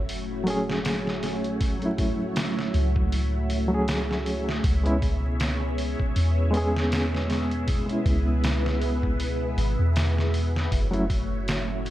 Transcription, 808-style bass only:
Already playing: F#1
1.44 G#1
2.74 C#2
4.64 C#2
6.16 E2
8.06 C#2
9.57 G#1
9.79 E2
10.72 F#1

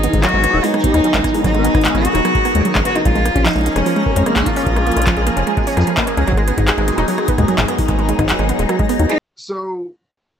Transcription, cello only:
Already playing: D#4
0.24 F#4
0.64 D#4
1.45 D#4
2.05 F#4
2.85 F#4
2.96 D#4
3.06 F4
3.46 D#4
3.76 C#4
4.17 G#3
4.27 A#3
4.47 F4
9.09 D#4

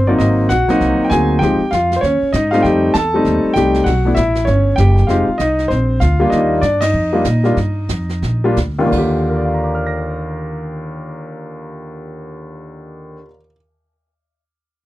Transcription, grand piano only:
0.07 F#3 A#3 C4 D4 D#4 D5
0.18 D#4 D#5
0.49 F#4 F#5
0.68 F#3 A#3 C4 D#4
1.04 G5
1.10 F#3 A#3 C4 D#4 G#4 G#5
1.39 F3 G#3 G4 G5
1.43 C4 D#4
1.71 F4 F5
1.96 C5
2.01 C#4 C#5
2.33 D#4 D#5
2.51 G3 A3 C4 D#4 F4 F5
2.62 G4 G5
2.94 A4 A5
3.14 G3 A3 C4 D#4
3.54 G3 A3 C4 G4 G5
3.58 D#4
3.84 F#4 F#5
4.05 A3 B3 D4 E4
4.15 E4 E5
4.45 C#4 C#5
4.76 G4 G5
5.07 G#3 C4 D#4 F4 G4 F5
5.38 D#4 D#5
5.68 C4 C5
6.00 F4 F5
6.20 G3 A#3 D4 F4
6.30 D#4 D#5
6.61 D4 D5
6.81 D#4 D#5
7.13 G3 A#3 D4 F4
7.44 G3 A#3 D4 F4
8.44 G3 A#3 D4 F4
8.79 D#2 G3 A#3 D4 F4
8.86 D#2
8.90 D3
8.94 F4 G4
9.29 A#4
9.37 D5
9.45 F5
9.54 A#5
9.64 D6
9.75 F6
9.87 A#6

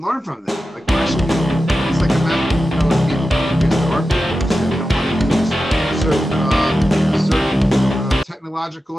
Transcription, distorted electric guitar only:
0.88 C3 E3 G3
1.09 C3 E3
1.30 C3 E3
1.50 C3 E3
1.68 C3 E3 G3
1.89 C3 E3
2.10 C3 E3
2.29 C3 E3 G3
2.50 C3 E3
2.71 C3 E3
2.90 C3 E3
3.10 C3 E3
3.31 C3 E3 G3
3.51 C3 E3
3.71 C3 E3
3.91 C3 E3
4.10 F3 A3 C4
4.31 F3 A3
4.51 F3 A3
4.71 F3 A3
4.90 F3 A3 C4
5.10 F3 A3
5.30 F3 A3
5.51 F3 A3 C4
5.71 D#3 G3 A#3
5.91 D#3 G3
6.11 D#3 G3
6.32 D#3 G3
6.51 D#3 G3 A#3
6.72 D#3 G3
6.93 D#3 G3
7.13 D#3 G3
7.32 C3 G3 C4
7.52 C3 G3
7.71 C3 G3
7.91 C3 G3
8.11 C3 G3 C4

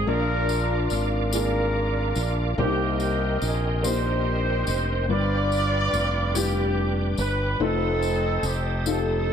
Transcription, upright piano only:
0.07 A#2 A#3 D4 F4 D5
1.33 A#3 D4 F4 G#4
2.57 C3 A#3 D4 G4 C5
2.64 D#4
3.82 A#3 D4 G4 C5
3.89 D#4
5.08 G2 G3 D4 F4 B4
6.34 G3 D4 F4 G4
7.59 A3 D#4 F4 C5
8.85 A3 D#4 F4 G4
8.94 A4

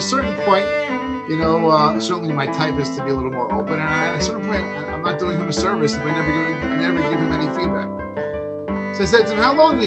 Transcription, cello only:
Already playing: G3
0.22 D4
0.39 D4
0.90 B3
1.02 C4
1.14 B3
1.25 B3
1.43 A3
1.77 A3
2.29 B3
2.46 C4
3.67 B3
3.85 B3
4.20 F#3
4.37 G3
4.55 B3
5.24 G3
5.57 A3
5.93 B3
6.62 C4
6.97 D4
7.14 C4
8.69 B3
9.20 D4
9.54 E4

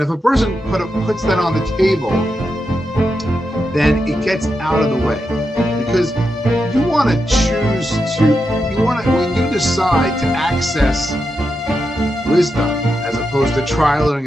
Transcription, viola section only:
0.37 A3
0.66 A3
0.95 A3
1.24 A3
1.54 A3
1.82 A3
2.10 A3
2.39 A3
2.68 A3
2.97 A3
3.26 A3
3.54 A3
3.84 A3
4.14 A3
4.42 A3
4.72 A3
5.00 A3
5.29 A3
5.59 A#3
5.88 A#3
6.16 A#3
6.45 A#3
6.74 A#3
7.03 A#3
7.32 C4
7.61 C4
7.90 C4
8.19 C4
8.48 C4
8.77 C4
9.05 C4
9.36 C4
9.65 C4
9.93 C4
10.22 C4
10.51 C4
10.81 D4
11.10 D4
11.40 D4
11.69 D4
11.98 D4
12.27 D4
12.56 D4
12.86 D4
13.13 D4
13.42 D4
13.71 D4
13.99 D4

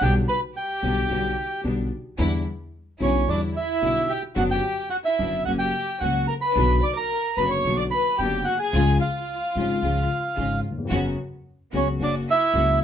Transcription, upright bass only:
0.01 B1
0.83 B1
1.10 B1
1.64 B1
2.19 E2
3.00 B1
3.29 E2
3.82 B1
4.36 F#1
5.19 F#1
5.46 F#1
6.01 C#2
6.56 B1
7.37 F#1
7.65 B1
8.19 F#1
8.73 C#2
9.55 G#1
9.82 C#2
10.37 G#1
10.91 F#1
11.73 C#2
12.00 F#1
12.54 C#2

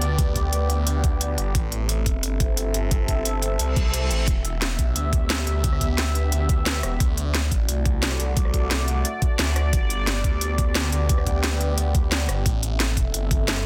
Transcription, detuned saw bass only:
0.02 D2
0.53 D2
0.87 D2
1.38 G1
1.55 A1
2.06 E1
2.23 G1
2.74 G1
3.25 G1
3.60 C2
4.11 A1
4.28 E1
4.79 B1
4.96 D2
5.47 D2
5.98 D2
6.32 D2
6.83 E1
7.00 D2
7.51 A1
7.69 C2
8.20 C2
8.71 C2
9.39 D2
9.73 G1
10.24 D2
10.41 D2
10.92 D2
11.44 D2
11.78 D2
12.29 G1
12.46 A1
12.97 E1
13.14 G1

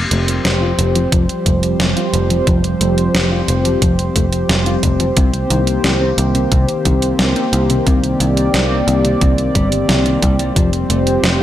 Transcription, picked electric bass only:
0.11 F1
0.45 F1
0.79 F1
1.12 F1
1.46 F1
1.80 F1
2.13 F1
2.47 F1
2.81 F1
3.15 F1
3.48 F1
3.82 F1
4.16 F1
4.49 F1
4.83 F1
5.17 C2
5.50 C2
5.84 C2
6.18 C2
6.52 C2
6.85 C2
7.19 C2
7.53 C2
7.87 C2
8.20 C2
8.54 C2
8.88 C2
9.21 C2
9.55 G1
9.89 C2
10.23 C2
10.56 F1
10.90 F1
11.23 F1

